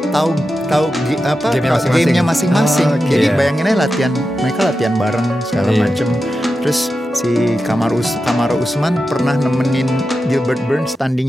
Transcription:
Already playing: ambient pad E5
0.03 clean electric guitar F#3, synth keys D4, ambient pad F#4 D5 A5, closed hi-hat
0.14 closed hi-hat
0.26 clean electric guitar A3, synth keys D4, closed hi-hat
0.37 808-style bass D2, kick, closed hi-hat
0.49 clean electric guitar D4, synth keys E4, closed hi-hat
0.56 808-style bass D3, closed hi-hat
0.64 closed hi-hat
0.71 808-style bass D2, clean electric guitar E4, synth keys F#4, kick, open hi-hat
0.83 closed hi-hat
0.94 synth keys D4, clean electric guitar F#4, snare, clap, closed hi-hat
1.06 closed hi-hat
1.18 808-style bass D2, synth keys D4, clean electric guitar E4, kick, closed hi-hat
1.29 closed hi-hat
1.41 clean electric guitar D4, closed hi-hat
1.63 808-style bass C#2, synth keys E5, kick
1.75 closed hi-hat
1.86 808-style bass A1, clean electric guitar A3, synth keys B3, ambient pad A4 C#5 B5, kick, closed hi-hat
1.98 closed hi-hat
2.09 synth keys B3, clean electric guitar B3, closed hi-hat
2.21 808-style bass A1, kick, closed hi-hat
2.31 synth keys C#4, clean electric guitar C#4, closed hi-hat
2.40 808-style bass A1, kick, closed hi-hat
2.47 closed hi-hat
2.55 clean electric guitar E4, synth keys A4, closed hi-hat
2.66 closed hi-hat
2.78 synth keys B3, clean electric guitar A4, snare, clap, closed hi-hat
2.89 closed hi-hat
3.01 synth keys B3, clean electric guitar E4, closed hi-hat
3.12 closed hi-hat
3.24 clean electric guitar C#4, closed hi-hat
3.46 synth keys C#5
3.58 closed hi-hat
3.69 clean electric guitar F#3, synth keys A3, ambient pad F#5 C#6, closed hi-hat
3.81 closed hi-hat
3.92 clean electric guitar A3, synth keys A3, snare, clap, closed hi-hat
4.04 closed hi-hat
4.15 clean electric guitar C#4, synth keys C#4, closed hi-hat
4.38 synth keys F#4, clean electric guitar F#4, open hi-hat
4.50 closed hi-hat
4.60 synth keys A3, clean electric guitar F#5, snare, clap, closed hi-hat
4.73 closed hi-hat
4.84 synth keys A3, clean electric guitar F#4, closed hi-hat
4.95 closed hi-hat
5.07 clean electric guitar C#4, closed hi-hat
5.13 closed hi-hat
5.18 closed hi-hat
5.24 closed hi-hat
5.30 synth keys C#5
5.41 closed hi-hat
5.52 808-style bass C#2, clean electric guitar G#3, synth keys B3, ambient pad G#4 E5 B5, kick, closed hi-hat
5.64 closed hi-hat
5.75 808-style bass D2, clean electric guitar B3, synth keys B3, closed hi-hat
5.87 808-style bass C#2, kick, closed hi-hat
5.98 clean electric guitar C#4, synth keys C#4, closed hi-hat
6.06 808-style bass C#2, kick, closed hi-hat
6.14 closed hi-hat
6.21 clean electric guitar E4, synth keys E4, closed hi-hat
6.33 closed hi-hat
6.44 synth keys B3, clean electric guitar G#4, snare, clap, closed hi-hat
6.56 closed hi-hat
6.67 synth keys B3, clean electric guitar E4, closed hi-hat
6.79 closed hi-hat
6.90 clean electric guitar C#4, closed hi-hat
7.13 synth keys C#5
7.24 closed hi-hat
7.36 clean electric guitar F#3, synth keys D4, ambient pad F#4 D5 A5, closed hi-hat
7.47 closed hi-hat
7.59 clean electric guitar A3, synth keys D4, closed hi-hat
7.70 808-style bass D2, kick, closed hi-hat
7.82 clean electric guitar D4, synth keys E4, closed hi-hat
7.89 808-style bass D3, closed hi-hat
7.97 closed hi-hat
8.04 808-style bass D2, clean electric guitar E4, synth keys F#4, kick, open hi-hat
8.16 closed hi-hat
8.27 synth keys D4, clean electric guitar F#4, snare, clap, closed hi-hat
8.39 closed hi-hat
8.50 808-style bass D2, synth keys D4, clean electric guitar E4, kick, closed hi-hat
8.62 closed hi-hat
8.73 clean electric guitar D4, closed hi-hat
8.96 808-style bass C#2, synth keys E5, kick
9.08 closed hi-hat
9.19 808-style bass A1, clean electric guitar A3, synth keys B3, ambient pad A4 C#5 E5 B5, kick, closed hi-hat
9.30 closed hi-hat
9.42 synth keys B3, clean electric guitar B3, closed hi-hat
9.53 808-style bass A1, kick, closed hi-hat
9.64 synth keys C#4, clean electric guitar C#4, closed hi-hat
9.72 808-style bass A1, kick, closed hi-hat
9.80 closed hi-hat
9.88 clean electric guitar E4, synth keys A4, closed hi-hat
9.99 closed hi-hat
10.10 synth keys B3, clean electric guitar A4, snare, clap, closed hi-hat
10.22 closed hi-hat
10.33 synth keys B3, clean electric guitar E4, closed hi-hat
10.45 closed hi-hat
10.56 clean electric guitar C#4, closed hi-hat
10.79 synth keys C#5
10.91 closed hi-hat

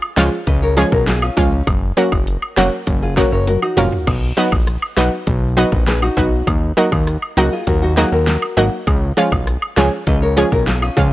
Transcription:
0.02 high woodblock
0.17 analog synth bass C#2, synth pluck F3 G#3 C#4 F4, snare, closed hi-hat, cabasa
0.47 analog synth bass C#2, nylon-string guitar B4 D#5, kick, closed hi-hat
0.62 nylon-string guitar A#4 C#5
0.77 synth pluck F3 G#3 C#4 G#4, nylon-string guitar G#4 B4, closed hi-hat, cabasa, high woodblock
0.92 analog synth bass B1, nylon-string guitar A#4, kick
1.07 nylon-string guitar F4 G#4, snare, closed hi-hat
1.22 nylon-string guitar C#4 F4, high woodblock
1.37 analog synth bass C#2, synth pluck F3 G#3 C#4 F4, kick, closed hi-hat, cabasa
1.67 analog synth bass F#1, kick, closed hi-hat, high woodblock
1.97 synth pluck F#3 A#3 C#4 F#4, closed hi-hat, cabasa
2.12 analog synth bass F#1, kick, high woodblock
2.27 closed hi-hat
2.42 high woodblock
2.57 analog synth bass F1, synth pluck F#3 A#3 C#4 F#4, snare, closed hi-hat, cabasa
2.87 analog synth bass F#1, kick, closed hi-hat
3.02 nylon-string guitar F4 G#4
3.17 synth pluck F#3 A#3 C#4 F#4, nylon-string guitar F#4 A#4, kick, snare, closed hi-hat, cabasa, high woodblock
3.32 analog synth bass F#1, nylon-string guitar A#4 C#5
3.47 nylon-string guitar F#4 A#4, closed hi-hat, high tom
3.62 nylon-string guitar D#4 F#4, high woodblock
3.77 analog synth bass F1, synth pluck F#3 A#3 C#4 F4, closed hi-hat, mid tom, cabasa
3.92 floor tom
4.07 analog synth bass B1, kick, crash, high woodblock
4.37 synth pluck F#3 B3 D#4 F#4, closed hi-hat, cabasa
4.52 analog synth bass A#1, kick, high woodblock
4.67 cross-stick, closed hi-hat
4.82 high woodblock
4.97 analog synth bass B1, synth pluck F#3 B3 D#4 F#4, snare, closed hi-hat, cabasa
5.27 analog synth bass B1, kick, closed hi-hat
5.57 synth pluck F#3 B3 D#4 F#4, nylon-string guitar B4 D#5, closed hi-hat, cabasa, high woodblock
5.72 analog synth bass A#1, kick
5.87 nylon-string guitar G#4 B4, snare, closed hi-hat
6.02 nylon-string guitar D#4 F#4, high woodblock
6.17 analog synth bass B1, synth pluck F#3 B3 D#4 F#4, kick, closed hi-hat, cabasa
6.47 analog synth bass D#2, kick, closed hi-hat, high woodblock
6.77 synth pluck F#3 A#3 D#4 F#4, closed hi-hat, cabasa
6.92 analog synth bass D#2, kick, high woodblock
7.07 cross-stick, closed hi-hat
7.22 high woodblock
7.37 analog synth bass C#2, synth pluck F#3 A#3 D#4 F#4, nylon-string guitar D#4 F#4, closed hi-hat, cabasa
7.52 nylon-string guitar F4 G#4
7.67 analog synth bass D#2, nylon-string guitar F#4 A#4, kick, closed hi-hat
7.82 nylon-string guitar D#4 F#4
7.97 synth pluck F#3 A#3 D#4 F#4, nylon-string guitar F4 G#4, snare, closed hi-hat, cabasa, high woodblock
8.12 analog synth bass D#2, nylon-string guitar F#4 A#4
8.27 snare, closed hi-hat
8.42 high woodblock
8.57 analog synth bass G#1, synth pluck F#3 A#3 D#4 F#4, closed hi-hat, cabasa
8.87 analog synth bass C#2, kick, closed hi-hat, high woodblock
9.17 synth pluck F3 G#3 C#4 F4, closed hi-hat, cabasa
9.32 analog synth bass B1, kick, high woodblock
9.47 cross-stick, closed hi-hat
9.62 high woodblock
9.77 analog synth bass C#2, synth pluck F3 G#3 C#4 G#4, snare, closed hi-hat, cabasa
10.07 analog synth bass C#2, nylon-string guitar B4 D#5, kick, closed hi-hat
10.22 nylon-string guitar A#4 C#5
10.37 synth pluck F3 G#3 C#4 G#4, nylon-string guitar G#4 B4, closed hi-hat, cabasa, high woodblock
10.52 analog synth bass B1, nylon-string guitar A#4, kick
10.67 nylon-string guitar F4 G#4, snare, closed hi-hat
10.82 nylon-string guitar C#4 F4, high woodblock
10.97 analog synth bass C#2, synth pluck F3 G#3 C#4 F4, kick, closed hi-hat, cabasa

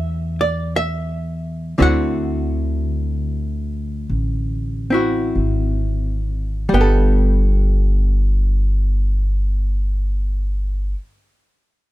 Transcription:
Already playing: upright bass E2, hollow-body jazz guitar A3 E4 G4 E5
0.41 hollow-body jazz guitar D5
0.76 hollow-body jazz guitar E5
1.78 upright bass D2, hollow-body jazz guitar D3 C4 E4 F#4
1.82 hollow-body jazz guitar F#5
4.09 upright bass A1
4.90 hollow-body jazz guitar C4 E4 F#4
5.35 upright bass G#1
6.69 upright bass G1, hollow-body jazz guitar G3
6.74 hollow-body jazz guitar B3 G5
6.81 hollow-body jazz guitar A4

